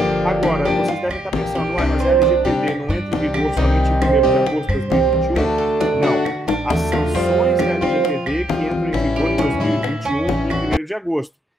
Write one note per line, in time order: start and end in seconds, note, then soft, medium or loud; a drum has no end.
0.00 0.67 G1 medium
0.00 0.64 D3 medium
0.00 0.64 F3 medium
0.00 0.64 A#3 medium
0.00 0.42 D4 medium
0.00 0.66 D4 medium
0.00 0.65 G4 medium
0.20 high conga soft
0.43 0.65 G4 medium
0.43 high bongo medium
0.43 high conga medium
0.43 claves medium
0.65 1.08 G2 medium
0.65 0.88 F3 medium
0.65 0.87 A#3 medium
0.65 0.87 D4 medium
0.65 0.87 G4 medium
0.65 high conga soft
0.88 1.10 F4 medium
0.88 muted steel-string acoustic guitar stroke medium
0.88 high bongo medium
0.88 high conga soft
1.09 1.31 D2 medium
1.09 1.54 G4 medium
1.09 high conga soft
1.09 claves medium
1.32 1.75 A#1 medium
1.32 1.77 F3 medium
1.32 1.78 A#3 soft
1.32 1.78 D4 medium
1.32 high bongo medium
1.32 low bongo medium
1.32 high conga medium
1.36 1.78 G4 medium
1.55 1.99 G4 medium
1.55 high conga medium
1.77 2.46 C2 medium
1.77 2.49 C3 medium
1.77 2.47 G3 medium
1.77 2.46 C4 medium
1.77 2.45 D4 medium
1.77 2.45 G4 medium
1.77 high bongo medium
1.77 high conga soft
1.77 claves medium
1.99 2.22 C5 medium
1.99 high conga soft
2.22 2.44 D4 medium
2.22 high bongo medium
2.22 high conga medium
2.44 2.87 C3 medium
2.44 2.67 G3 medium
2.44 2.67 C4 soft
2.44 2.67 D4 medium
2.44 2.88 G4 medium
2.44 2.66 G4 medium
2.44 high bongo soft
2.44 high conga soft
2.67 muted steel-string acoustic guitar stroke medium
2.67 high bongo medium
2.67 high conga soft
2.67 claves medium
2.89 3.10 G2 medium
2.89 3.33 D4 medium
2.89 high bongo soft
2.89 high conga soft
3.11 3.54 C2 medium
3.11 3.56 G3 soft
3.11 3.57 C4 soft
3.11 3.57 D4 medium
3.11 3.57 G4 medium
3.11 high bongo medium
3.11 low bongo medium
3.11 high conga medium
3.34 3.56 G4 medium
3.34 high bongo soft
3.34 high conga medium
3.34 claves medium
3.56 4.25 C2 medium
3.56 4.23 C3 medium
3.56 4.23 D#3 medium
3.56 4.23 G3 medium
3.56 4.23 C4 medium
3.56 4.00 D#4 medium
3.56 4.22 G4 medium
3.56 high bongo medium
3.56 high conga soft
3.79 high conga soft
4.02 4.23 C5 medium
4.02 high bongo medium
4.02 high conga medium
4.02 claves medium
4.23 4.66 C3 medium
4.23 4.45 D#3 medium
4.23 4.45 G3 medium
4.23 4.45 C4 medium
4.23 4.46 D#4 medium
4.23 4.45 G4 medium
4.23 high conga soft
4.46 4.68 G4 medium
4.46 muted steel-string acoustic guitar stroke medium
4.46 high bongo medium
4.46 high conga soft
4.68 4.90 G2 medium
4.68 5.12 C5 medium
4.68 high conga soft
4.68 claves medium
4.90 5.33 C2 medium
4.90 5.35 D#3 soft
4.90 5.35 G3 medium
4.90 5.36 C4 medium
4.90 5.36 G4 medium
4.90 high bongo medium
4.90 low bongo medium
4.90 high conga medium
5.13 high conga medium
5.35 6.03 D2 medium
5.35 6.02 D3 medium
5.35 6.04 A3 medium
5.35 6.03 D4 medium
5.35 6.01 F#4 medium
5.35 high bongo medium
5.35 high conga soft
5.35 claves medium
5.58 5.80 A4 medium
5.58 high conga soft
5.80 6.02 D4 medium
5.80 high bongo medium
5.80 high conga medium
6.03 6.45 D3 medium
6.03 6.25 A3 medium
6.03 6.25 D4 medium
6.03 6.24 F#4 medium
6.03 6.46 F#4 medium
6.03 high bongo soft
6.03 high conga soft
6.25 muted steel-string acoustic guitar stroke medium
6.25 high bongo medium
6.25 high conga soft
6.25 claves medium
6.47 6.69 A1 medium
6.47 6.91 D4 medium
6.47 high bongo medium
6.47 high conga soft
6.69 7.12 D#2 medium
6.69 7.13 D3 medium
6.69 7.14 A3 medium
6.69 7.14 D4 medium
6.69 7.14 F#4 medium
6.69 low bongo loud
6.69 high conga medium
6.92 7.14 F4 medium
6.92 low bongo medium
6.92 high conga medium
6.92 claves medium
7.14 7.83 F2 medium
7.14 7.81 F3 medium
7.14 7.83 G3 medium
7.14 7.58 C4 medium
7.14 7.81 C4 medium
7.14 7.80 F4 medium
7.14 high bongo medium
7.14 high conga soft
7.37 high conga soft
7.59 7.82 G4 medium
7.59 high bongo medium
7.59 high conga medium
7.59 claves medium
7.81 8.24 F3 medium
7.81 8.03 G3 medium
7.81 8.04 C4 medium
7.81 8.03 C4 medium
7.81 8.03 F4 medium
7.81 high conga soft
8.04 8.26 F4 medium
8.04 muted steel-string acoustic guitar stroke medium
8.04 high bongo medium
8.04 high conga soft
8.26 8.48 C2 medium
8.26 8.70 G4 medium
8.26 high conga soft
8.26 claves medium
8.49 8.91 A#1 medium
8.49 8.92 F3 soft
8.49 8.93 G3 soft
8.49 8.93 C4 medium
8.49 8.94 F4 medium
8.49 high bongo medium
8.49 low bongo medium
8.49 high conga medium
8.71 high conga medium
8.92 9.60 A1 medium
8.92 9.59 E3 medium
8.92 9.60 G3 medium
8.92 9.60 C#4 medium
8.92 9.59 E4 medium
8.92 high bongo medium
8.92 high conga soft
8.92 claves medium
9.16 9.38 G4 medium
9.16 high conga soft
9.38 9.60 C#4 medium
9.38 high bongo medium
9.38 high conga medium
9.60 10.03 A2 medium
9.60 9.81 G3 soft
9.60 9.82 C#4 medium
9.60 9.82 E4 medium
9.60 10.04 E4 medium
9.60 high bongo soft
9.60 high conga soft
9.82 muted steel-string acoustic guitar stroke medium
9.82 high bongo medium
9.82 high conga soft
9.82 claves medium
10.05 10.27 E2 medium
10.05 10.49 C#4 medium
10.05 high bongo soft
10.05 high conga soft
10.27 10.70 A1 medium
10.27 10.71 E3 soft
10.27 10.72 G3 medium
10.27 10.72 C#4 medium
10.27 10.72 E4 soft
10.27 high bongo medium
10.27 low bongo medium
10.27 high conga medium
10.50 10.72 F#4 medium
10.50 high bongo soft
10.50 high conga medium
10.50 claves medium
10.71 10.77 D2 medium
10.71 10.77 D3 medium
10.71 10.77 A3 medium
10.71 10.77 C4 medium
10.71 10.77 D4 medium
10.71 10.77 F#4 medium
10.71 high bongo medium
10.71 high conga soft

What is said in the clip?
Agora, vocês devem estar pensando, uai, mas a LGPD não entra em vigor somente em 1 de agosto de 2021? Não. As sanções da LGPD que entram em vigor em 2021 em 1 de agosto.